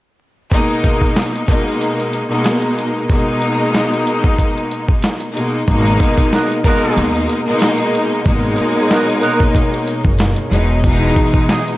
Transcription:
0.51 string section B2 G#3 A#3 D#4, kick, closed hi-hat
0.84 kick, closed hi-hat
1.01 kick
1.16 snare, closed hi-hat
1.36 closed hi-hat
1.47 string section B2 G#3 A#3 D#4, kick, closed hi-hat
1.81 closed hi-hat
2.00 closed hi-hat
2.13 closed hi-hat
2.28 string section B2 G#3 A#3 D#4
2.44 snare, closed hi-hat
2.62 closed hi-hat
2.79 closed hi-hat
3.09 string section B2 G#3 A#3 D#4, kick, closed hi-hat
3.42 closed hi-hat
3.74 snare, closed hi-hat
3.94 closed hi-hat
4.07 closed hi-hat
4.24 kick
4.39 kick, closed hi-hat
4.58 closed hi-hat
4.71 closed hi-hat
4.89 kick
5.02 snare, closed hi-hat
5.20 closed hi-hat
5.33 string section B2 G#3 A#3 D#4
5.37 closed hi-hat
5.66 upright bass G#1, string section B2 G#3 A#3 D#4, analog synth pad B2 G#4 A#4 D#5, kick, closed hi-hat
6.00 kick, closed hi-hat
6.18 kick
6.33 horn section D#3 B3 A#4, snare, closed hi-hat
6.52 closed hi-hat
6.64 string section B2 G#3 A#3 D#4, horn section D#3 B3 A#4, kick, closed hi-hat
6.97 upright bass D#2, closed hi-hat
7.16 closed hi-hat
7.29 closed hi-hat
7.47 string section B2 G#3 A#3 D#4
7.60 snare, closed hi-hat
7.78 closed hi-hat
7.95 closed hi-hat
8.26 upright bass G#1, string section B2 G#3 A#3 D#4, analog synth pad C#5, kick, closed hi-hat
8.58 closed hi-hat
8.91 horn section D#3 B3 A#4, snare, closed hi-hat
9.10 closed hi-hat
9.21 horn section D#3 B3 A#4, closed hi-hat
9.40 kick
9.55 kick, closed hi-hat
9.74 closed hi-hat
9.87 closed hi-hat
10.05 upright bass F#1, kick
10.19 snare, closed hi-hat
10.36 closed hi-hat
10.50 upright bass E1, string section B2 E3 G#3 D#4, analog synth pad E3 G#4 D#5, closed hi-hat
10.84 string section B2 E3 G#3 D#4, kick, closed hi-hat
11.16 kick, closed hi-hat
11.34 kick
11.49 horn section E3 D#4 G#4, snare, closed hi-hat
11.68 closed hi-hat

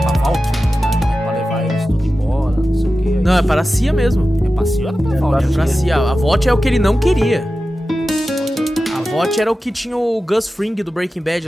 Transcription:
Already playing: 808-style bass C#2, synth keys C#3 E3, string section E3 G#3 B3 C#4, soft synth lead C#5, nylon-string guitar A5
0.02 closed hi-hat
0.09 closed hi-hat
0.15 808-style bass A1, synth keys C#3, soft synth lead D#5, kick
0.25 closed hi-hat
0.34 synth keys A2, string section A3, nylon-string guitar G#5, closed hi-hat
0.44 closed hi-hat
0.53 nylon-string guitar G#5, snare, closed hi-hat
0.63 808-style bass A1, kick, closed hi-hat
0.73 closed hi-hat
0.83 nylon-string guitar A5, closed hi-hat
0.92 synth keys E3, closed hi-hat
1.02 808-style bass A2, nylon-string guitar G#5, kick, closed hi-hat
1.12 synth keys A2, soft synth lead C#5
1.31 synth keys A2
1.50 synth keys E3
1.70 synth keys A2, nylon-string guitar E5
1.89 808-style bass G#1, synth keys G#2, nylon-string guitar D#4
2.08 nylon-string guitar C#4
2.28 808-style bass G#1
2.37 nylon-string guitar D#4
2.47 808-style bass G#1, synth keys F#3
2.57 nylon-string guitar E4
2.67 synth keys G#2
2.86 synth keys G#2, nylon-string guitar F#4
3.05 synth keys F#3, nylon-string guitar G#4
3.25 808-style bass G#1, synth keys G#2
3.44 synth keys G#2, nylon-string guitar F#4
3.64 nylon-string guitar F#4
3.73 808-style bass G#1
3.92 nylon-string guitar G#4
4.02 synth keys F#3
4.12 808-style bass G#1, nylon-string guitar E4
4.22 synth keys G#2
4.41 808-style bass G#1, synth keys G#2, nylon-string guitar F#4
4.60 808-style bass D#2, synth keys F#3, nylon-string guitar G#4
4.70 808-style bass G#1
4.79 synth keys G#2
4.99 808-style bass C#2, synth keys C#3, string section E3 B3 C#4 G#5, nylon-string guitar E4
5.18 nylon-string guitar D#4
5.38 808-style bass C#2
5.48 nylon-string guitar E4
5.57 808-style bass C#2, synth keys E3
5.67 nylon-string guitar F#4
5.76 synth keys C#3
5.96 synth keys C#3, nylon-string guitar G#4
6.15 synth keys E3, nylon-string guitar A4
6.34 808-style bass A1, synth keys C#3
6.54 synth keys A2, string section E3 A3, nylon-string guitar G#4
6.73 nylon-string guitar G#4
6.83 808-style bass A1
7.02 nylon-string guitar A4
7.12 synth keys E3
7.21 808-style bass A2, nylon-string guitar G#4
7.89 nylon-string guitar E4
8.08 nylon-string guitar D#4, closed hi-hat, crash
8.18 closed hi-hat
8.28 nylon-string guitar C#4, closed hi-hat
8.37 closed hi-hat
8.47 closed hi-hat
8.57 nylon-string guitar D#4, closed hi-hat
8.67 closed hi-hat
8.76 nylon-string guitar E4, closed hi-hat
8.86 snare, closed hi-hat
8.96 closed hi-hat
9.05 nylon-string guitar F#4, closed hi-hat
9.25 nylon-string guitar G#4, closed hi-hat
9.31 closed hi-hat
9.38 closed hi-hat

